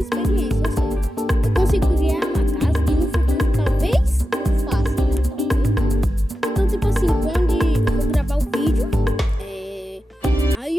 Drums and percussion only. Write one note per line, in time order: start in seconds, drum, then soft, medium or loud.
0.12 cross-stick loud
0.12 shaker medium
0.25 kick medium
0.25 low conga medium
0.25 shaker medium
0.38 shaker medium
0.51 mid tom loud
0.51 low conga medium
0.51 shaker medium
0.65 cross-stick medium
0.65 shaker medium
0.76 kick loud
0.76 shaker medium
0.91 high conga medium
0.91 shaker soft
1.03 high conga medium
1.03 shaker soft
1.18 shaker soft
1.29 kick medium
1.29 cross-stick medium
1.29 shaker medium
1.43 mid tom medium
1.43 shaker medium
1.56 cross-stick medium
1.56 high conga medium
1.56 shaker soft
1.69 kick loud
1.69 high conga medium
1.69 shaker medium
1.82 kick loud
1.82 low conga medium
1.82 shaker medium
1.97 shaker medium
2.09 high conga medium
2.09 shaker soft
2.22 cross-stick loud
2.22 shaker medium
2.35 kick medium
2.35 low conga medium
2.35 shaker medium
2.48 shaker medium
2.61 mid tom loud
2.61 low conga medium
2.61 shaker medium
2.75 cross-stick loud
2.75 shaker medium
2.87 kick loud
2.87 shaker medium
3.01 high conga medium
3.01 shaker soft
3.13 cross-stick loud
3.13 high conga medium
3.13 shaker medium
3.29 shaker medium
3.40 kick loud
3.40 cross-stick medium
3.40 shaker medium
3.54 mid tom loud
3.54 shaker medium
3.66 cross-stick medium
3.66 high conga medium
3.66 shaker soft
3.80 high conga medium
3.80 shaker medium
3.93 kick loud
3.93 low conga medium
3.93 shaker medium
4.07 shaker medium
4.19 high conga medium
4.19 shaker soft
4.33 cross-stick loud
4.33 shaker medium
4.46 kick medium
4.46 low conga medium
4.46 shaker medium
4.58 shaker medium
4.72 mid tom loud
4.72 low conga medium
4.72 shaker medium
4.86 cross-stick medium
4.86 shaker medium
4.97 kick loud
4.97 shaker medium
5.12 high conga medium
5.12 shaker soft
5.24 high conga medium
5.24 shaker soft
5.39 shaker medium
5.50 kick medium
5.50 cross-stick medium
5.50 shaker medium
5.65 mid tom loud
5.65 shaker medium
5.77 cross-stick medium
5.77 high conga medium
5.77 shaker medium
5.90 high conga medium
5.90 shaker medium
6.03 kick loud
6.03 low conga medium
6.03 shaker medium
6.18 shaker medium
6.30 high conga medium
6.30 shaker soft
6.43 cross-stick loud
6.43 shaker medium
6.56 kick medium
6.56 low conga medium
6.56 shaker medium
6.69 shaker medium
6.82 mid tom loud
6.82 low conga medium
6.82 shaker medium
6.96 cross-stick medium
6.96 shaker medium
7.08 kick loud
7.08 shaker medium
7.22 high conga medium
7.22 shaker soft
7.34 cross-stick medium
7.34 high conga medium
7.34 shaker soft
7.50 shaker soft
7.61 kick loud
7.61 cross-stick medium
7.61 shaker medium
7.75 mid tom loud
7.75 shaker medium
7.87 cross-stick medium
7.87 high conga medium
7.87 shaker soft
8.01 high conga medium
8.01 shaker medium
8.13 kick loud
8.13 low conga medium
8.13 shaker medium
8.28 shaker medium
8.40 high conga medium
8.40 shaker medium
8.54 cross-stick loud
8.54 shaker medium
8.66 kick medium
8.66 low conga medium
8.66 shaker medium
8.80 shaker medium
8.93 mid tom loud
8.93 high conga medium
8.93 low conga medium
8.93 shaker medium
9.07 cross-stick medium
9.07 shaker medium
9.19 kick loud
9.19 snare medium
10.25 kick loud
10.25 shaker medium
10.39 shaker medium
10.51 shaker medium